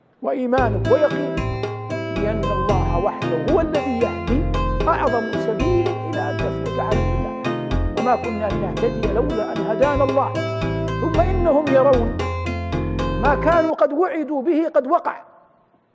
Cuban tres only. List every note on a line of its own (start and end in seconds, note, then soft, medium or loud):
0.85 1.36 E4 medium
1.37 1.89 C4 medium
1.90 2.41 E4 medium
2.43 2.69 C5 medium
2.69 3.21 C4 medium
3.22 3.73 D#4 medium
3.75 4.00 C4 medium
4.01 4.52 F4 medium
4.54 5.05 C5 medium
5.07 5.58 E4 medium
5.60 6.11 C4 medium
6.13 6.64 E4 medium
6.66 6.91 C5 medium
6.92 7.43 C4 medium
7.45 7.96 D#4 medium
7.97 8.23 C4 medium
8.24 8.75 F4 medium
8.77 9.28 C5 medium
9.30 9.81 E4 medium
9.83 10.34 C4 medium
10.35 10.86 E4 medium
10.88 11.13 C5 medium
11.14 11.65 C4 medium
11.67 12.18 D#4 medium
12.20 12.45 C4 medium
12.46 12.97 F4 medium
12.99 13.50 C5 medium
13.52 13.70 E4 medium